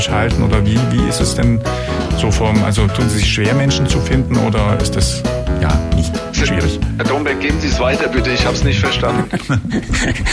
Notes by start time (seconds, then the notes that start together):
Already playing: C#5
0.08 D#2 F#2, closed hi-hat
0.30 E2 E3 G#3 B3 B4, kick, closed hi-hat, tambourine
0.52 kick, closed hi-hat
0.64 E2, snare
0.76 G#4 B4 E5, snare, closed hi-hat, tambourine
0.87 muted fingered electric bass stroke
0.97 B2 E3 B3 G#4, kick, closed hi-hat
1.09 G#4 B4 E5, closed hi-hat
1.20 B1 G#2 D#3 F#3 B3 F#4 C#5, kick, closed hi-hat, tambourine
1.43 B2, kick, closed hi-hat
1.65 B1 D#3 B3 F#4 B4 D#5, tambourine
1.87 D#2 F#2 B2 G#3 F#4
1.99 snare
2.10 E2 E3 G#3 B3 E5, kick, closed hi-hat, tambourine
2.33 kick, closed hi-hat
2.44 E2, snare
2.55 G#4 B4 E5, snare, closed hi-hat, tambourine
2.66 muted fingered electric bass stroke
2.78 A1, kick, closed hi-hat
2.88 A4 C#5 E5, snare, closed hi-hat
2.99 E2 G#2, closed hi-hat, tambourine
3.22 A2, kick, closed hi-hat
3.44 E3 A3 C#4 A4 C#5 E5, snare, closed hi-hat, tambourine
3.56 closed hi-hat
3.67 D#2 F#2, closed hi-hat
3.89 E2 E3 G#3 B3 B4, kick, closed hi-hat, tambourine
4.12 kick, closed hi-hat
4.24 E2
4.34 G#4 B4 E5, snare, closed hi-hat, tambourine
4.46 muted fingered electric bass stroke
4.57 B2, kick, closed hi-hat
4.68 G#4 B4 E5, closed hi-hat
4.79 B1 G#2 D#3 F#3 B3 C#5, kick, closed hi-hat, tambourine
5.02 B2, kick, closed hi-hat
5.24 B1 F#4 B4 D#5, snare, closed hi-hat, tambourine
5.47 D#2 F#2, kick, open hi-hat
5.69 E2 E3 G#3 B3 E5, kick, closed hi-hat, tambourine
5.92 kick, closed hi-hat
6.03 E2, snare
6.13 G#4 B4 E5, snare, closed hi-hat, tambourine
6.26 muted fingered electric bass stroke
6.36 A1 E3 A3 C#4, kick, closed hi-hat
6.47 A4 C#5 E5
6.59 E2 G#2, closed hi-hat, tambourine
6.82 A2, kick, closed hi-hat
7.04 A4 C#5 E5, snare, closed hi-hat, tambourine
7.17 closed hi-hat
7.27 D#2 F#2, closed hi-hat
7.49 E2 E3 G#3 B3, kick, closed hi-hat, tambourine
7.72 E5, kick, closed hi-hat
7.83 E2
7.94 G#4 B4 E5, snare, closed hi-hat, tambourine
8.05 muted fingered electric bass stroke
8.17 B2 G#3 E4 C#5, kick, closed hi-hat
8.28 G#4 B4 E5, snare, closed hi-hat
8.34 C#5
8.38 B1 G#2 D#3 F#3 B3 F#4 B4, kick, closed hi-hat, tambourine
8.62 B2, kick, closed hi-hat
8.84 D#3 B3 F#4 B4 D#5, muted fingered electric bass stroke, snare, tambourine
8.95 B1
9.00 mid tom
9.06 F#2 B2 D#3 B3 F#4
9.15 floor tom